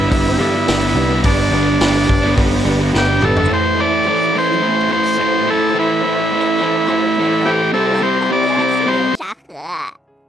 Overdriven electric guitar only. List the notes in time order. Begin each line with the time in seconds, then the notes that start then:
Already playing: G2 B3 D4
0.00 G3
0.38 D3 G3 B3 D4
0.67 G2 D3 G3 B3 D4
0.82 G3 B3 D4
0.95 D3 G3 B3 D4
1.10 G3 B3 D4
1.24 G2 D3 G3 B3 D4
1.38 G3 B3 D4
1.51 D3 G3 B3 D4
1.80 G2 D3 G3 B3 D4
1.94 G3 B3 D4
2.09 muted overdriven electric guitar stroke
2.22 G3 B3 D4
2.64 D3 G3 B3 D4
2.92 G2 D3 G3 B3 D4
3.06 G3 B3 D4
3.20 D3 G3 B3 D4
3.36 G3 B3 D4
3.49 A2 E3 A3
3.78 A2 E3 A3
4.06 A2 E3 A3
4.34 A2 E3 A3
4.62 A2 E3 A3
4.90 A2 E3 A3
5.18 A2 E3 A3
5.47 A2 E3 A3
5.74 A2 E3 A3
6.03 A2 E3 A3
6.32 A2 E3 A3
6.61 A2 E3 A3
6.88 A2 E3 A3
7.18 A2 E3 A3
7.45 A2 E3 A3
7.73 C3 G3 C4
8.01 C3 G3 C4
8.31 C3 G3 C4
8.57 C3 G3 C4
8.86 C3 G3 C4